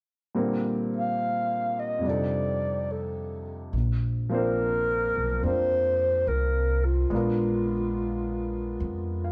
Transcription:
0.35 A#2 D3 G3 C4 A#4
0.96 F5
1.79 D#5
1.99 F2 C3 G3
2.06 D4 D#4 D5
2.10 A4
2.92 A4
3.73 A#1
4.29 F3 A#3 C4 D4
4.33 A#4 C5
5.15 B1
5.43 F2 C4 D4 F4 A#4 C5
6.27 C2 A#4
6.85 F4
7.10 A#1 G#3 B3 D4 F4
7.15 A#4
8.80 F2
9.24 F5

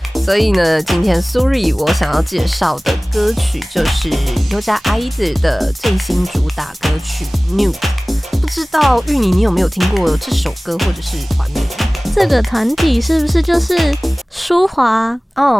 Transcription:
0.05 finger snap, cabasa
0.15 C2, open hi-hat, shaker
0.30 snare, closed hi-hat, cabasa
0.40 B1, kick, cabasa, shaker
0.54 finger snap, closed hi-hat, cabasa
0.65 open hi-hat, shaker
0.79 closed hi-hat, cabasa
0.89 B1, kick, snare, clap, cabasa, shaker
1.04 closed hi-hat, cabasa
1.14 open hi-hat, shaker
1.29 closed hi-hat, cabasa
1.39 kick, cabasa, shaker
1.54 closed hi-hat, cabasa
1.64 B1, open hi-hat, shaker
1.78 closed hi-hat, cabasa
1.88 kick, snare, clap, cabasa, shaker
2.03 finger snap, cabasa
2.13 B1, open hi-hat, shaker
2.28 closed hi-hat, cabasa
2.38 B1, kick, snare, cabasa, shaker
2.53 finger snap, closed hi-hat, open hi-hat, cabasa
2.63 open hi-hat, shaker
2.78 closed hi-hat, cabasa
2.87 B1, kick, snare, clap, cabasa, shaker
3.02 closed hi-hat, cabasa
3.12 open hi-hat
3.27 closed hi-hat, cabasa
3.37 kick, snare, cabasa, shaker
3.52 closed hi-hat, cabasa
3.62 finger snap, open hi-hat, shaker
3.76 F1, snare, closed hi-hat, cabasa, shaker
3.86 kick, clap, cabasa
4.02 finger snap, closed hi-hat, cabasa, shaker
4.11 A1, snare, open hi-hat, shaker
4.26 F1, snare, closed hi-hat, cabasa, shaker
4.36 A1, kick, ride, crash, cabasa, shaker
4.51 finger snap, closed hi-hat, cabasa
4.61 open hi-hat, shaker
4.76 closed hi-hat, cabasa
4.86 A1, kick, snare, clap, ride, cabasa, shaker
5.01 closed hi-hat, cabasa
5.11 open hi-hat, shaker
5.26 closed hi-hat, cabasa
5.36 kick, ride, cabasa, shaker
5.50 closed hi-hat, cabasa
5.60 A1, open hi-hat, shaker
5.75 closed hi-hat, cabasa
5.84 kick, snare, clap, ride, cabasa, shaker
6.00 finger snap, cabasa
6.10 A1, open hi-hat, shaker
6.25 snare, closed hi-hat, cabasa
6.34 A1, kick, ride, cabasa, shaker
6.50 finger snap, open hi-hat, cabasa
6.60 open hi-hat, shaker
6.74 closed hi-hat, cabasa
6.84 A1, kick, snare, clap, ride, cabasa, shaker
6.99 closed hi-hat, cabasa
7.09 open hi-hat
7.24 closed hi-hat, cabasa
7.34 kick, ride, cabasa, shaker
7.49 closed hi-hat, cabasa
7.59 A1, open hi-hat, shaker
7.73 snare, closed hi-hat, cabasa
7.83 kick, snare, clap, ride, cabasa, shaker
7.98 finger snap, cabasa
8.08 A1, open hi-hat, shaker
8.23 snare, closed hi-hat, cabasa
8.33 A1, kick, ride, cabasa, shaker
8.48 finger snap, closed hi-hat, cabasa
8.58 open hi-hat, shaker
8.73 closed hi-hat, cabasa
8.82 A1, kick, snare, clap, ride, cabasa, shaker
8.97 closed hi-hat, cabasa
9.07 open hi-hat, shaker
9.22 closed hi-hat, cabasa
9.32 kick, ride, cabasa, shaker
9.47 closed hi-hat, cabasa
9.57 A1, open hi-hat, shaker
9.72 closed hi-hat, cabasa
9.81 kick, snare, clap, ride, cabasa, shaker
9.97 finger snap, cabasa
10.07 A1, open hi-hat, shaker
10.21 snare, closed hi-hat, cabasa
10.31 A1, kick, ride, cabasa, shaker
10.46 finger snap, open hi-hat, cabasa
10.56 open hi-hat, shaker
10.71 closed hi-hat, cabasa
10.81 A1, kick, snare, clap, ride, cabasa, shaker
10.96 closed hi-hat, cabasa
11.06 open hi-hat
11.21 closed hi-hat, cabasa
11.31 kick, ride, cabasa, shaker
11.45 closed hi-hat, cabasa
11.55 A1, snare, open hi-hat, shaker
11.70 snare, closed hi-hat, cabasa, shaker
11.80 G1, kick, snare, clap, ride, cabasa, shaker
11.94 finger snap, snare, cabasa, shaker
12.05 E1, open hi-hat, shaker
12.20 A2, snare, closed hi-hat, cabasa
12.30 C2, kick, ride, cabasa, shaker
12.45 finger snap, closed hi-hat, cabasa
12.55 open hi-hat, shaker
12.69 closed hi-hat, cabasa
12.78 C2, kick, snare, clap, ride, cabasa, shaker
12.94 closed hi-hat, cabasa
13.04 open hi-hat, shaker
13.19 closed hi-hat, cabasa
13.29 kick, ride, cabasa, shaker
13.44 closed hi-hat, cabasa
13.54 C2, open hi-hat, shaker
13.69 closed hi-hat, cabasa
13.78 kick, snare, clap, ride, cabasa, shaker
13.93 finger snap, cabasa
14.03 C2, open hi-hat, shaker
14.17 snare, closed hi-hat

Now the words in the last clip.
所以呢，今天 Suri 我想要介绍的歌曲就是 Yoga Idol 的最新主打歌曲《Nude》，不知道芋泥你有没有听过这首歌或者是团名？这个团体是不是就是？舒华哦。